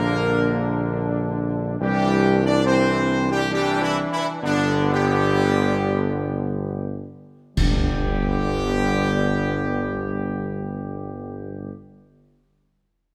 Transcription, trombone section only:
0.00 1.77 D3 loud
0.00 1.77 D4 loud
1.81 2.61 E3 loud
1.81 2.62 D4 loud
2.64 3.47 E3 loud
2.64 3.48 D4 loud
3.50 4.39 E3 loud
3.50 4.39 D4 loud
4.42 7.09 D3 loud
4.42 7.09 B3 loud
7.57 11.71 D3 loud
7.57 11.71 B3 loud

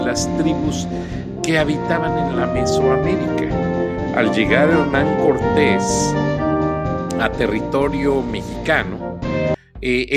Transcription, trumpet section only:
0.00 1.09 F4 medium
1.61 2.28 A#4 medium
2.31 2.79 D#5 medium
2.79 3.01 D5 medium
3.04 3.27 C5 medium
3.26 3.37 A#4 medium
3.51 4.19 A4 medium
4.22 4.33 D5 medium
4.48 4.69 C5 medium
4.71 4.81 A#4 loud
4.94 5.38 A4 medium
5.42 6.09 A#4 medium
6.12 6.35 D5 loud
6.36 7.04 G4 medium
7.08 7.30 A4 medium
7.31 8.75 A#4 medium
8.75 8.86 A4 medium
8.99 9.10 A#4 medium
9.23 9.54 C5 loud

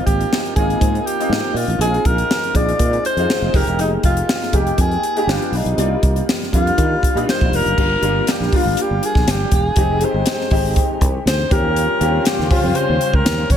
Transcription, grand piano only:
0.00 0.37 A#3 medium
0.00 0.37 C4 medium
0.00 0.37 D#4 medium
0.00 0.37 F4 medium
0.56 1.02 A#3 medium
0.56 1.03 C4 medium
0.56 1.03 D#4 medium
0.56 1.03 F4 medium
1.20 1.65 A#3 medium
1.20 1.65 C4 medium
1.20 1.65 D#4 medium
1.20 1.66 F4 medium
1.80 2.36 G#3 medium
1.80 2.36 C4 medium
1.80 2.36 D#4 medium
1.80 2.36 F4 medium
2.55 3.01 G#3 medium
2.55 3.01 C4 medium
2.55 3.02 D#4 medium
2.55 3.02 F4 medium
3.17 3.52 G#3 medium
3.17 3.54 C4 medium
3.17 3.52 D#4 medium
3.17 3.55 F4 medium
3.53 4.34 G#3 medium
3.53 4.34 A#3 medium
3.53 4.34 D#4 medium
3.53 4.34 G4 medium
4.52 5.00 G#3 medium
4.52 5.00 A#3 medium
4.52 5.00 D#4 medium
4.52 5.00 G4 medium
5.16 5.28 G#3 medium
5.16 5.28 A#3 medium
5.16 5.28 D#4 medium
5.16 5.28 G4 medium
5.27 5.68 G3 medium
5.27 5.69 B3 medium
5.27 5.69 D4 medium
5.27 5.69 F4 medium
5.77 6.33 G3 medium
5.77 6.34 A#3 medium
5.77 6.34 F4 medium
5.77 6.34 D5 medium
6.53 6.76 G3 medium
6.53 6.76 A#3 medium
6.53 6.76 D4 medium
6.53 6.77 F4 medium
6.77 7.08 G3 medium
6.77 7.08 A#3 medium
6.77 7.08 D4 medium
6.77 7.08 F4 medium
7.15 7.62 G3 medium
7.15 7.62 A#3 medium
7.15 7.62 D4 medium
7.15 7.22 D#4 medium
7.22 7.65 F4 medium
7.77 7.96 G3 medium
7.77 7.96 A#3 medium
7.77 7.97 D4 medium
7.77 7.97 F4 medium
8.01 8.40 G3 medium
8.01 8.40 A#3 medium
8.01 8.40 D4 medium
8.01 8.40 F4 medium
8.52 9.26 G3 medium
8.52 9.26 A#3 medium
8.52 9.26 D4 medium
8.52 9.26 F4 medium
9.76 9.95 G#3 medium
9.76 9.95 C4 medium
9.76 9.96 D#4 medium
9.76 9.96 G4 medium
10.00 10.39 G#3 medium
10.00 10.39 C4 medium
10.00 10.39 D#4 medium
10.00 10.39 G4 medium
10.50 11.25 G#3 medium
10.50 11.25 C4 medium
10.50 11.25 D#4 medium
10.50 11.25 G4 medium
11.50 11.91 C4 medium
11.50 11.91 C#4 medium
11.50 11.91 F4 medium
11.50 11.91 G4 medium
12.00 12.38 C4 medium
12.00 12.38 C#4 medium
12.00 12.39 F4 medium
12.00 12.39 G4 medium
12.49 13.24 C4 medium
12.49 13.24 C#4 medium
12.49 13.24 F4 medium
12.49 13.24 G4 medium

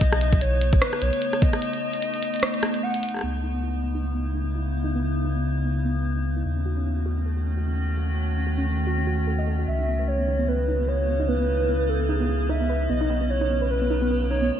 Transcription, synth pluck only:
3.23 3.33 B3 medium
3.43 3.49 D#4 medium
3.55 3.62 B3 medium
3.64 3.73 E4 medium
3.84 3.94 B3 medium
3.95 4.02 D#4 loud
4.04 4.14 B3 loud
4.15 4.22 B3 medium
4.35 4.40 D#4 loud
4.44 4.53 B3 medium
4.55 4.63 E4 medium
4.76 4.84 B3 medium
4.84 4.94 D#4 loud
4.96 5.03 B3 loud
5.04 5.14 B3 medium
5.25 5.30 D#4 loud
5.36 5.43 B3 medium
5.45 5.54 E4 medium
5.65 5.76 B3 medium
5.76 5.84 D#4 loud
5.85 5.95 B3 medium
5.96 6.04 B3 medium
6.16 6.21 D#4 loud
6.25 6.35 B3 medium
6.37 6.44 E4 medium
6.57 6.65 C#4 medium
6.66 6.75 F#4 medium
6.77 6.85 C#4 loud
6.86 6.95 C#4 medium
7.06 7.11 F#4 loud
7.17 7.25 C#4 medium
7.26 7.35 A4 medium
7.46 7.57 C#4 medium
7.57 7.65 F#4 loud
7.66 7.76 C#4 loud
7.77 7.85 C#4 medium
7.98 8.02 F#4 medium
8.06 8.16 C#4 medium
8.18 8.25 A4 medium
8.38 8.46 C#4 medium
8.47 8.56 F#4 loud
8.58 8.66 C#4 loud
8.87 8.93 F#4 loud
8.98 9.06 C#4 medium
9.07 9.17 F#4 loud
9.27 9.37 A4 medium
9.39 9.46 D#5 loud
9.47 9.58 A4 loud
9.59 9.66 F#4 medium
9.79 9.83 D#4 loud
9.88 9.97 B3 medium
9.99 10.06 B4 medium
10.19 10.27 B3 medium
10.28 10.37 D#4 medium
10.39 10.47 B3 loud
10.48 10.58 B3 medium
10.68 10.74 D#4 medium
10.79 10.87 B3 medium
10.88 10.98 B4 medium
11.09 11.19 B3 medium
11.20 11.27 D#4 loud
11.29 11.39 B3 loud
11.40 11.47 B3 medium
11.60 11.64 D#4 loud
11.69 11.78 B3 medium
11.80 11.88 B4 medium
12.00 12.09 B3 medium
12.09 12.19 D#4 loud
12.20 12.28 B3 loud
12.29 12.39 B3 medium
12.49 12.55 D#4 loud
12.61 12.68 B3 medium
12.69 12.79 B4 medium
12.90 13.00 B3 medium
13.01 13.08 D#4 loud
13.10 13.20 B3 loud
13.21 13.28 B3 medium
13.41 13.46 D#4 loud
13.50 13.59 B3 medium
13.61 13.69 B4 medium
13.82 13.90 B3 medium
13.90 14.00 D#4 medium
14.02 14.09 B3 loud
14.11 14.20 B3 medium
14.31 14.36 D#4 loud
14.42 14.49 B3 medium

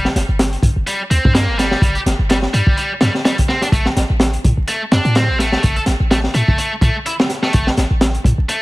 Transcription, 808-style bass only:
0.16 0.24 G1 medium
0.29 0.57 G1 loud
0.63 0.71 G2 medium
0.76 0.83 G1 medium
1.11 1.19 D2 loud
1.25 1.49 G2 loud
1.47 1.75 G1 medium
1.82 1.97 G1 loud
2.06 2.14 G1 medium
2.19 2.47 G1 loud
2.54 2.62 G2 medium
2.67 2.73 G1 medium
3.01 3.09 G2 loud
3.72 3.88 A1 loud
3.96 4.04 A1 medium
4.10 4.38 A1 loud
4.44 4.52 A2 medium
4.57 4.64 A1 medium
4.92 5.00 F#2 loud
5.05 5.30 A2 loud
5.29 5.57 A1 medium
5.64 5.79 A1 loud
5.87 5.95 A1 medium
6.00 6.28 A1 loud
6.34 6.42 A2 medium
6.48 6.54 A1 medium
6.81 6.90 A2 loud
7.54 7.69 A1 loud
7.77 7.85 A1 medium
7.90 8.18 A1 loud
8.24 8.33 A2 medium
8.38 8.45 A1 medium

